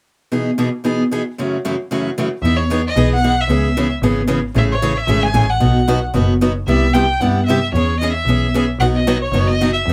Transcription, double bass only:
2.42 2.85 E2 medium
2.96 3.39 B1 medium
3.48 3.91 C#2 medium
4.02 4.45 G#1 medium
4.55 4.98 A1 medium
5.08 5.31 G#1 medium
5.34 5.57 A1 medium
5.61 6.04 B1 medium
6.14 6.57 F#1 medium
6.68 7.10 C2 medium
7.21 7.63 G2 medium
7.73 8.16 E2 medium
8.26 8.69 B1 medium
8.79 9.22 B1 medium
9.32 9.75 F#1 medium
9.86 9.93 E2 medium

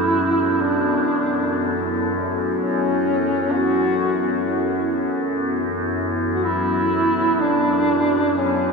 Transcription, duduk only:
0.00 0.63 E4 loud
0.61 2.07 D4 medium
2.56 3.54 C#4 medium
3.52 4.49 F#4 loud
6.35 6.45 F#4 medium
6.44 7.43 E4 loud
7.42 8.39 D4 loud
8.37 8.73 C#4 loud

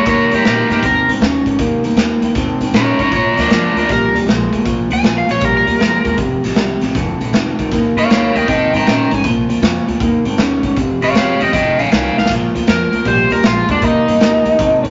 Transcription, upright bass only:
0.06 0.23 D#2 medium
0.33 0.41 G2 medium
0.46 0.63 A#2 medium
0.70 0.79 G2 medium
0.82 1.00 D#2 medium
1.08 1.17 G#2 medium
1.21 1.38 D#2 medium
1.46 1.55 G#2 medium
1.59 1.76 D#2 medium
1.83 1.93 G2 medium
1.95 2.14 D#2 medium
2.21 2.31 D#2 medium
2.35 2.53 D#2 medium
2.60 2.70 G#2 medium
2.73 2.91 A#2 medium
2.99 3.08 G#2 medium
3.12 3.30 A#1 medium
3.37 3.47 D2 medium
3.51 3.68 F2 medium
3.75 3.84 D2 medium
3.89 4.07 A#1 medium
4.14 4.23 D#2 medium
4.27 4.44 A#1 medium
4.52 4.62 D#2 medium
4.65 4.83 A#1 medium
4.90 4.99 D2 medium
5.03 5.21 A#1 medium
5.28 5.38 A#1 medium
5.42 5.60 A#1 medium
5.67 5.76 D#2 medium
5.80 5.98 F2 medium
6.05 6.14 D#2 medium
6.18 6.36 F1 medium
6.43 6.53 A1 medium
6.56 6.74 C2 medium
6.82 6.91 A1 medium
6.95 7.12 F1 medium
7.20 7.29 A#1 medium
7.33 7.51 F1 medium
7.59 7.68 D2 medium
7.72 7.89 D#2 medium
7.95 8.05 G2 medium
8.10 8.27 D#2 medium
8.36 8.44 D#2 medium
8.48 8.65 D#2 medium
8.73 8.82 G#2 medium
8.86 9.03 A#2 medium
9.12 9.21 G#2 medium
9.24 9.42 A#1 medium
9.49 9.58 D2 medium
9.62 9.79 F2 medium
9.88 9.97 D2 medium
10.00 10.18 D#2 medium
10.25 10.34 G#2 medium
10.38 10.56 D#2 medium
10.63 10.73 G#2 medium
10.77 10.94 F1 medium
11.01 11.10 A1 medium
11.14 11.32 F1 medium
11.39 11.48 F1 medium
11.53 11.71 F1 medium
11.78 11.87 A#1 medium
11.91 12.09 C2 medium
12.15 12.25 C2 medium
12.29 12.47 A#1 medium
12.55 12.64 D2 medium
12.68 12.85 F2 medium
12.93 13.02 D2 medium
13.05 13.23 A#1 medium
13.30 13.40 D#2 medium
13.44 13.62 A#1 loud
13.68 13.78 D#2 medium
13.82 14.00 D#2 medium
14.08 14.17 G2 medium
14.20 14.38 D#2 medium
14.45 14.54 D#2 medium
14.59 14.76 D#2 medium
14.84 14.90 G#2 medium

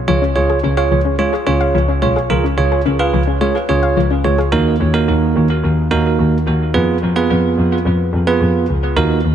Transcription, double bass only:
0.08 0.27 C#2 loud
0.36 0.55 C#2 loud
0.63 0.83 C#2 loud
0.91 1.20 C#2 loud
1.47 1.66 C#2 loud
1.74 1.94 C#2 loud
2.02 2.22 B1 medium
2.30 2.49 C#2 loud
2.58 2.77 C#2 loud
2.85 3.05 C#2 loud
3.13 3.42 C#2 loud
3.69 3.88 C#2 loud
3.97 4.16 C#2 loud
4.24 4.44 C#2 medium
4.52 4.72 D#2 loud
4.80 4.99 D#2 loud
5.08 5.27 D#2 loud
5.36 5.55 D#2 loud
5.63 5.83 D#2 loud
5.91 6.10 D#2 loud
6.19 6.38 D#2 loud
6.47 6.66 D#2 loud
6.74 6.94 F2 loud
7.02 7.22 F2 loud
7.30 7.49 F2 loud
7.58 7.77 F2 loud
7.85 8.05 F2 loud
8.13 8.33 F2 loud
8.41 8.60 F2 loud
8.69 8.88 C#2 medium
8.96 9.16 D#2 loud
9.24 9.35 D#2 loud

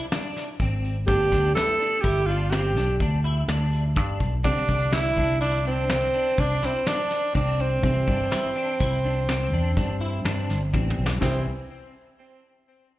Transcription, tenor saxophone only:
1.07 1.52 G4 medium
1.55 2.03 A4 medium
2.01 2.28 G4 medium
2.26 2.52 F4 medium
2.51 3.00 G4 medium
4.44 4.94 D4 medium
4.93 5.40 E4 medium
5.41 5.64 D4 medium
5.67 6.41 C4 medium
6.40 6.67 D4 medium
6.65 6.89 C4 medium
6.87 7.35 D4 loud
7.36 7.62 D4 medium
7.61 10.74 C4 medium
11.21 11.44 C4 medium

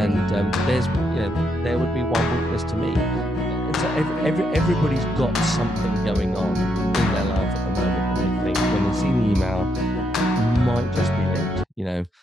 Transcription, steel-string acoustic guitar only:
0.00 0.12 F#3 soft
0.00 0.13 A3 soft
0.00 0.14 C#4 soft
0.00 0.15 F#4 soft
0.13 0.54 F#3 medium
0.13 0.54 A3 medium
0.13 0.54 C#4 medium
0.13 0.55 F#4 medium
0.54 0.95 F#2 medium
0.54 0.95 C#3 medium
0.54 0.94 F#3 medium
0.54 0.95 A3 medium
0.54 0.95 C#4 medium
0.54 0.95 F#4 medium
0.94 1.15 E3 medium
0.94 1.15 B3 medium
0.94 1.15 E4 medium
0.94 1.13 G#4 medium
1.14 1.34 B3 soft
1.14 1.35 E4 soft
1.14 1.35 G#4 medium
1.35 1.73 E3 medium
1.35 1.74 B3 medium
1.35 1.75 E4 medium
1.35 1.76 G#4 medium
1.74 2.14 E3 medium
1.74 2.15 B3 medium
1.74 2.15 E4 medium
1.74 2.16 G#4 medium
2.15 2.75 E3 medium
2.15 2.76 B3 medium
2.15 2.76 E4 medium
2.15 2.74 G#4 medium
2.75 2.95 B3 soft
2.75 2.96 E4 soft
2.75 2.95 G#4 soft
2.95 3.15 B2 medium
2.95 3.15 F#3 medium
2.95 3.16 B3 medium
2.95 3.15 D#4 medium
2.95 3.13 F#4 medium
3.15 3.35 B3 soft
3.15 3.36 D#4 soft
3.15 3.35 F#4 medium
3.35 3.75 F#3 medium
3.35 3.75 B3 medium
3.35 3.75 D#4 medium
3.35 3.76 F#4 medium
3.75 4.15 B2 medium
3.75 4.14 F#3 medium
3.75 4.15 B3 medium
3.75 4.16 D#4 medium
3.75 4.16 F#4 medium
4.16 4.36 F#3 medium
4.16 4.36 B3 medium
4.16 4.35 D#4 medium
4.16 4.34 F#4 medium
4.35 4.56 B3 soft
4.35 4.56 D#4 soft
4.35 4.55 F#4 medium
4.56 4.96 A2 medium
4.56 4.96 E3 medium
4.56 4.94 F#3 medium
4.56 4.95 A3 medium
4.56 4.96 C#4 medium
4.56 4.97 F#4 medium
4.95 5.15 F#3 medium
4.95 5.16 A3 medium
4.95 5.15 C#4 medium
4.95 5.14 F#4 medium
5.15 5.35 F#3 soft
5.15 5.35 A3 soft
5.15 5.36 C#4 medium
5.15 5.36 F#4 medium
5.36 5.56 A2 medium
5.36 5.56 E3 medium
5.36 5.56 F#3 medium
5.36 5.56 A3 medium
5.36 5.55 C#4 medium
5.36 5.54 F#4 medium
5.55 5.74 F#3 soft
5.55 5.76 A3 soft
5.55 5.76 C#4 soft
5.55 5.75 F#4 soft
5.76 6.36 F#3 medium
5.76 6.36 A3 medium
5.76 6.36 C#4 medium
5.76 6.35 F#4 medium
6.37 6.54 F#3 soft
6.37 6.56 A3 soft
6.37 6.56 C#4 soft
6.37 6.56 F#4 medium
6.55 6.76 F#3 medium
6.55 6.76 A3 medium
6.55 6.76 C#4 medium
6.55 6.75 F#4 medium
6.76 6.96 F#3 soft
6.76 6.96 A3 soft
6.76 6.96 C#4 soft
6.76 6.96 F#4 medium
6.96 7.16 A2 medium
6.96 7.16 E3 medium
6.96 7.16 F#3 medium
6.96 7.17 A3 medium
6.96 7.16 C#4 medium
6.96 7.15 F#4 medium
7.16 7.35 F#3 soft
7.16 7.36 A3 soft
7.16 7.36 C#4 soft
7.16 7.36 F#4 soft
7.36 7.75 F#3 medium
7.36 7.76 B3 medium
7.36 7.77 D#4 medium
7.36 7.77 F#4 medium
7.76 8.16 B2 medium
7.76 8.14 F#3 medium
7.76 8.15 B3 medium
7.76 8.16 D#4 medium
7.76 8.17 F#4 medium
8.15 8.35 F#3 medium
8.15 8.36 B3 medium
8.15 8.36 D#4 medium
8.15 8.35 F#4 medium
8.36 8.56 B3 soft
8.36 8.56 D#4 soft
8.36 8.56 F#4 soft
8.56 8.96 B2 medium
8.56 8.94 F#3 medium
8.56 8.95 B3 medium
8.56 8.96 D#4 medium
8.56 8.97 F#4 medium
8.95 9.56 F#3 medium
8.95 9.56 B3 medium
8.95 9.56 D#4 medium
8.95 9.54 F#4 medium
9.55 9.75 B3 soft
9.55 9.76 D#4 medium
9.55 9.75 F#4 medium
9.75 9.95 F#3 medium
9.75 9.96 B3 medium
9.75 9.95 D#4 medium
9.75 9.94 F#4 medium
9.95 10.15 B3 soft
9.95 10.16 D#4 soft
9.95 10.15 F#4 medium
10.16 10.36 B2 medium
10.16 10.36 F#3 medium
10.16 10.36 B3 medium
10.16 10.35 D#4 medium
10.16 10.33 F#4 medium
10.34 10.56 B3 soft
10.34 10.56 D#4 soft
10.34 10.55 F#4 medium
10.55 10.95 F#3 medium
10.55 10.96 A3 medium
10.55 10.96 C#4 medium
10.55 10.97 F#4 medium
10.95 11.35 F#2 medium
10.95 11.36 C#3 medium
10.95 11.34 F#3 medium
10.95 11.35 A3 medium
10.95 11.36 C#4 medium
10.95 11.37 F#4 medium
11.35 11.55 F#3 medium
11.35 11.56 A3 medium
11.35 11.55 C#4 medium
11.35 11.54 F#4 medium
11.55 11.64 F#3 soft
11.55 11.64 A3 medium
11.55 11.64 C#4 medium
11.55 11.64 F#4 medium

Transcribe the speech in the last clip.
And um, there's, you know, there would be one weakness to me. And so every, every, everybody's got something going on in their life at the moment that they think when they see the email, it might just be linked, you know,